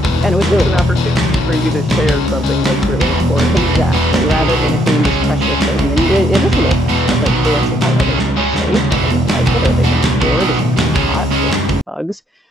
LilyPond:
<<
  \new Staff \with { instrumentName = "Overdriven electric guitar" } { \clef bass \time 4/4 \key e \major \tempo 4 = 162 <e gis b>8 <e gis>8 <e gis>8 <e gis b>8 <e gis>8 <e gis b>8 <e gis>8 <b, dis fis>8 | <b, dis fis>8 <b, dis>8 <b, dis>8 <cis gis cis'>8 <cis gis>8 <cis gis cis'>8 <cis gis>8 <cis gis>8 | <e gis b>8 <e gis>8 <e gis>8 <e gis b>8 <e gis>8 <e gis b>8 <e gis>8 <b, dis fis>8 | <b, dis fis>8 <b, dis>8 <b, dis>8 <cis gis cis'>8 <cis gis>8 <cis gis cis'>8 <cis gis>8 <cis gis>8 |
<e gis b>8 <e gis>8 <e gis>8 <e gis b>8 <e gis>8 <e gis b>8 <e gis>8 <b, dis fis>8 | <b, dis fis>8 <b, dis>8 <b, dis>8 <cis gis cis'>8 <cis gis>8 <cis gis cis'>8 <cis gis>8 <cis gis>8 | <e gis b>8 <e gis>8 <e gis>8 <e gis b>8 <e gis>8 <e gis b>8 <e gis>8 <b, dis fis>8 | <b, dis fis>8 <b, dis>8 <b, dis>8 <cis gis cis'>8 <cis gis>8 <cis gis cis'>8 <cis gis>8 <cis gis>8 | }
  \new Staff \with { instrumentName = "Distorted electric guitar" } { \clef bass \time 4/4 \key e \major r1 | r1 | <e, b, e>8 <e, b,>8 <e, b,>8 <e, b, e>8 <e, b,>8 <e, b, e>8 <e, b,>8 <b, fis b>8 | <b, fis b>8 <b, fis>8 <b, fis>8 <cis gis cis'>8 <cis gis>8 <cis gis cis'>8 <cis gis>8 <cis gis>8 |
<e, b, e>8 <e, b,>8 <e, b,>8 <e, b, e>8 <e, b,>8 <e, b, e>8 <e, b,>8 <b, fis b>8 | <b, fis b>8 <b, fis>8 <b, fis>8 <cis gis cis'>8 <cis gis>8 <cis gis cis'>8 <cis gis>8 <cis gis>8 | <e, b, e>8 <e, b,>8 <e, b,>8 <e, b, e>8 <e, b,>8 <e, b, e>8 <e, b,>8 <b, fis b>8 | <b, fis b>8 <b, fis>8 <b, fis>8 <cis gis cis'>8 <cis gis>8 <cis gis cis'>8 <cis gis>8 <cis gis>8 | }
  \new Staff \with { instrumentName = "Picked electric bass" } { \clef bass \time 4/4 \key e \major e,,4 e,,8 e,,8 e,,8 e,,8 cis,8 b,,8 | b,,8 a,8 c,8 cis,8 cis,4 cis,4 | e,,4 e,,8 e,,8 e,,8 e,,8 a,,8 b,,8 | b,,8 a,8 b,8 cis,8 cis,4 cis,4 |
e,,4 e,,8 e,,8 e,,8 e,,8 ais,,8 b,,8 | b,,8 a,8 b,8 cis,8 cis,4 dis,4 | e,,4 e,,8 e,,8 e,,8 e,,8 cis,8 b,,8 | b,,8 a,8 dis,8 cis,8 cis,4 fis,4 | }
  \new DrumStaff \with { instrumentName = "Drums" } \drummode { \time 4/4 <hho bd>8 hho8 <hho sn>8 <hho bd>8 <hho bd>8 hho8 <hho sn>8 <hho bd>8 | hho8 hho8 <hho sn>8 <hho bd>8 hho8 hho8 <hho sn>8 <hho bd>8 | <hho bd>8 hho8 <hho sn>8 <hho bd>8 <hho bd>8 hho8 <hho sn>8 <hho bd>8 | hho8 hho8 <hho sn>8 <hho bd>8 hho8 hho8 <hho sn>8 <hho bd>8 |
<hho bd>8 hho8 <hho sn>8 <hho bd>8 <hho bd>8 hho8 <hho sn>8 <hho bd>8 | hho8 hho8 <hho sn>8 <hho bd>8 sn4 sn8 sn8 | <hho bd>8 hho8 <hho sn>8 <hho bd>8 <hho bd>8 hho8 <hho sn>8 <hho bd>8 | hho8 hho8 <hho sn>8 <hho bd>8 hho8 hho8 <hho sn>8 <hho bd>8 | }
>>